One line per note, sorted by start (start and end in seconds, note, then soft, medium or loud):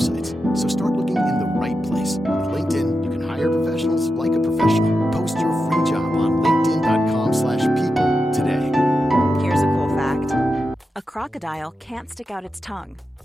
0.00 0.40 E1 medium
0.00 0.39 E2 medium
0.44 0.77 G3 soft
0.44 0.77 B3 soft
0.44 0.78 D4 soft
0.82 1.14 G3 soft
0.82 1.15 B3 soft
0.82 1.15 D4 soft
1.16 1.51 G3 soft
1.16 1.51 B3 soft
1.16 1.51 D4 soft
1.16 2.28 F#5 medium
1.55 1.87 G3 soft
1.55 1.87 B3 soft
1.55 1.88 D4 soft
1.91 2.25 G3 soft
1.91 2.25 B3 soft
1.91 2.25 D4 medium
2.25 2.65 G2 medium
2.25 3.40 E5 medium
2.67 3.01 E3 soft
2.67 3.00 B3 soft
2.67 3.01 E4 medium
3.04 3.38 E3 soft
3.04 3.38 B3 soft
3.04 3.38 E4 soft
3.38 3.77 E3 soft
3.38 3.77 B3 medium
3.38 4.60 B4 medium
3.42 3.77 E4 soft
3.81 4.18 E3 medium
3.81 4.19 B3 medium
3.81 4.19 E4 medium
4.23 4.59 E3 medium
4.23 4.59 B3 soft
4.23 4.59 E4 medium
4.59 4.99 A1 medium
4.59 4.99 A2 medium
4.59 5.36 B5 loud
5.00 5.33 E3 soft
5.00 5.34 C4 soft
5.00 5.34 E4 medium
5.35 5.71 E3 soft
5.35 5.71 C4 soft
5.35 5.71 E4 medium
5.35 5.73 A5 medium
5.72 6.07 E3 soft
5.72 6.08 C4 medium
5.72 6.08 E4 medium
5.72 6.47 C6 loud
6.11 6.45 E3 soft
6.11 6.45 C4 soft
6.11 6.45 E4 medium
6.45 6.82 E3 medium
6.45 6.83 C4 medium
6.45 6.85 B5 loud
6.50 6.83 E4 medium
6.83 7.24 A2 medium
6.83 7.62 A5 loud
7.25 7.59 D3 medium
7.25 7.60 C4 medium
7.25 7.60 F#4 medium
7.60 7.97 D3 medium
7.60 7.97 C4 medium
7.60 8.00 G5 medium
7.64 7.98 F#4 medium
7.96 8.35 D3 medium
7.96 8.75 F#5 loud
8.00 8.35 C4 medium
8.00 8.35 F#4 medium
8.38 8.73 D3 medium
8.38 8.74 C4 medium
8.38 8.74 F#4 medium
8.74 9.11 D3 medium
8.74 9.11 C4 medium
8.74 9.13 A5 loud
8.78 9.12 F#4 medium
9.10 9.51 G1 medium
9.10 9.52 G2 medium
9.10 9.51 B5 loud
9.51 9.89 D3 medium
9.51 9.89 B3 medium
9.51 9.89 G4 medium
9.51 10.31 A5 medium
9.90 10.27 D3 soft
9.90 10.28 B3 soft
9.90 10.28 G4 soft
10.30 10.73 C2 medium
10.30 10.74 G5 medium